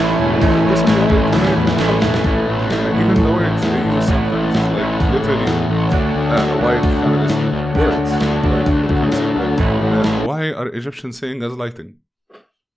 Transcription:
Already playing: picked electric bass A1, overdriven electric guitar A2 E3 A3 C#4, distorted electric guitar A2, analog synth pad E4 A4 C#5 G#5
0.00 overdriven electric guitar E4
0.19 picked electric bass E1, overdriven electric guitar A3 C#4 E4
0.41 picked electric bass A1, overdriven electric guitar A2 E3 A3 C#4 E4, kick, open hi-hat
0.64 picked electric bass A1, distorted electric guitar E3 A3
0.87 picked electric bass A1, distorted electric guitar A2, overdriven electric guitar E3 A3 C#4 E4, snare, open hi-hat
1.08 picked electric bass A1, overdriven electric guitar A2 E3 A3, kick
1.33 picked electric bass D2, distorted electric guitar A2, overdriven electric guitar E3 A3 C#4 E4, snare, open hi-hat
1.45 snare
1.56 picked electric bass E2, overdriven electric guitar A3 C#4 E4
1.67 snare
1.77 picked electric bass A1, overdriven electric guitar A2 E3 A3 C#4, distorted electric guitar A2, snare, open hi-hat
1.81 overdriven electric guitar E4
2.02 picked electric bass E1, overdriven electric guitar A3 C#4 E4, snare
2.14 snare
2.24 picked electric bass A1, overdriven electric guitar A2 E3 A3 C#4 E4, analog synth pad E4 A4 C#5 F#5, kick, open hi-hat
2.49 picked electric bass A1
2.59 snare
2.70 picked electric bass A1, snare, open hi-hat
2.93 picked electric bass A1, overdriven electric guitar A2 E3 A3 C#4 E4
3.16 picked electric bass A1, kick, open hi-hat
3.39 picked electric bass A1
3.62 picked electric bass E2, snare, open hi-hat
3.85 picked electric bass A1
4.08 picked electric bass A1, overdriven electric guitar A2 E3 A3 C#4 E4, kick, open hi-hat
4.32 picked electric bass A1
4.54 picked electric bass A1, snare, open hi-hat
4.77 picked electric bass A1, overdriven electric guitar A2 E3 A3 C#4 E4
5.00 picked electric bass A1, kick, open hi-hat
5.24 picked electric bass A1
5.47 picked electric bass E2, snare, open hi-hat
5.70 picked electric bass A1
5.91 picked electric bass D2, overdriven electric guitar D3 A3 D4 F#4, analog synth pad D4, kick, open hi-hat
6.15 picked electric bass D2
6.37 picked electric bass D2, snare, open hi-hat
6.59 picked electric bass D2, overdriven electric guitar D3 A3 D4 F#4
6.83 picked electric bass D2, kick, open hi-hat
7.06 picked electric bass D2
7.29 picked electric bass A2, snare, open hi-hat
7.52 picked electric bass D2
7.75 picked electric bass D2, overdriven electric guitar D3 A3 D4 F#4, kick, open hi-hat
7.98 picked electric bass D2
8.20 picked electric bass D2, snare, open hi-hat
8.43 picked electric bass D2, overdriven electric guitar D3 A3 D4 F#4, kick
8.66 picked electric bass D2, kick, open hi-hat
8.89 picked electric bass D2, kick
9.12 picked electric bass A2, snare, open hi-hat
9.36 picked electric bass D2
9.58 picked electric bass A1, overdriven electric guitar A2 E3 A3 C#4 E4, analog synth pad E4, kick, open hi-hat
9.81 picked electric bass A1
10.04 picked electric bass A1, snare, open hi-hat

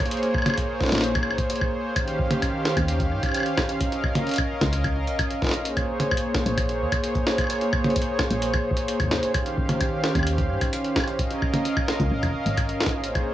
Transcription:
Already playing: analog synth pad A#3 G#4 C5 C#5
0.06 closed hi-hat
0.11 closed hi-hat
0.17 closed hi-hat
0.23 closed hi-hat
0.34 kick, high woodblock
0.38 high woodblock
0.42 closed hi-hat, mid tom, high woodblock
0.46 high woodblock
0.50 high woodblock
0.54 kick, closed hi-hat, high woodblock
0.81 kick, snare
0.83 snare
0.86 snare
0.89 snare
0.92 fm bass A#1, snare, closed hi-hat
0.95 snare
0.98 snare
1.01 snare, closed hi-hat
1.15 kick, closed hi-hat, high woodblock
1.23 high woodblock
1.31 high woodblock
1.38 fm bass G#1, kick, closed hi-hat
1.50 closed hi-hat
1.56 closed hi-hat
1.61 kick, high woodblock
1.96 analog synth pad D#3 C#4 G4 F5, kick, closed hi-hat, high woodblock
2.08 closed hi-hat
2.19 kick
2.31 closed hi-hat, mid tom
2.42 kick, closed hi-hat, high woodblock
2.65 snare
2.77 fm bass D#2, kick, closed hi-hat, high woodblock
2.88 closed hi-hat
3.00 kick, closed hi-hat
3.11 fm bass G2
3.23 kick, closed hi-hat, high woodblock
3.26 high woodblock
3.29 high woodblock
3.32 closed hi-hat, high woodblock
3.34 high woodblock
3.37 high woodblock
3.40 high woodblock
3.43 closed hi-hat, high woodblock
3.58 kick, snare, high woodblock
3.69 closed hi-hat
3.81 analog synth pad A#4 D#5, kick, closed hi-hat
3.92 closed hi-hat
4.04 kick, high woodblock
4.15 closed hi-hat, mid tom
4.27 closed hi-hat
4.29 closed hi-hat
4.31 closed hi-hat
4.34 closed hi-hat
4.36 kick, closed hi-hat
4.38 closed hi-hat, high woodblock
4.61 fm bass C#2, kick, snare, closed hi-hat
4.73 closed hi-hat
4.84 kick, closed hi-hat, high woodblock
5.07 fm bass A#1, closed hi-hat
5.19 fm bass G#1, kick, closed hi-hat, high woodblock
5.31 closed hi-hat
5.42 fm bass A#1, kick, snare
5.44 snare
5.47 snare
5.49 snare
5.51 snare, closed hi-hat
5.65 analog synth pad A#3 G#4 C5 C#5, closed hi-hat
5.77 kick, closed hi-hat, high woodblock
6.00 closed hi-hat, mid tom
6.11 kick, high woodblock
6.17 closed hi-hat
6.34 kick, snare
6.46 fm bass A#1, closed hi-hat
6.58 kick, closed hi-hat, high woodblock
6.69 closed hi-hat
6.81 fm bass D#2
6.92 kick, closed hi-hat, high woodblock
7.04 closed hi-hat
7.15 kick, closed hi-hat
7.27 snare
7.38 kick, closed hi-hat, high woodblock
7.41 high woodblock
7.44 high woodblock
7.47 closed hi-hat, high woodblock
7.50 high woodblock
7.53 high woodblock
7.56 high woodblock
7.58 closed hi-hat, high woodblock
7.73 kick, high woodblock
7.84 closed hi-hat, mid tom
7.90 closed hi-hat
7.96 kick, closed hi-hat
8.02 closed hi-hat
8.19 kick, snare, high woodblock
8.31 fm bass A#1, closed hi-hat
8.42 closed hi-hat
8.54 kick, closed hi-hat, high woodblock
8.71 kick
8.77 fm bass G#1, closed hi-hat
8.88 closed hi-hat
9.00 kick, closed hi-hat, high woodblock
9.04 kick
9.07 kick, snare
9.11 kick
9.15 kick
9.19 kick, closed hi-hat
9.34 analog synth pad D#3 C#4 G4 F5, kick, closed hi-hat, high woodblock
9.46 closed hi-hat
9.58 kick
9.69 closed hi-hat, mid tom
9.81 kick, closed hi-hat, high woodblock
10.04 snare
10.15 fm bass D#2, kick, closed hi-hat, high woodblock
10.19 high woodblock
10.23 closed hi-hat, high woodblock
10.38 kick, closed hi-hat
10.50 fm bass G2
10.61 kick, closed hi-hat, high woodblock
10.73 closed hi-hat
10.85 closed hi-hat
10.96 kick, snare, high woodblock
11.00 high woodblock
11.04 closed hi-hat, high woodblock
11.19 analog synth pad A#4 D#5 F5, kick, closed hi-hat
11.31 closed hi-hat
11.42 kick, high woodblock
11.54 closed hi-hat, mid tom
11.65 closed hi-hat
11.77 kick, high woodblock
11.88 snare
12.00 fm bass C#2, kick, closed hi-hat
12.11 fm bass A#1
12.23 kick, closed hi-hat, high woodblock
12.25 kick
12.28 kick
12.30 kick
12.32 kick
12.46 fm bass G#1, closed hi-hat
12.58 kick, closed hi-hat, high woodblock
12.69 closed hi-hat
12.81 snare
12.83 snare
12.86 kick, snare, closed hi-hat
12.89 snare
13.04 fm bass A#1, analog synth pad A#3 G#4 C5 C#5, closed hi-hat
13.15 kick, closed hi-hat, high woodblock

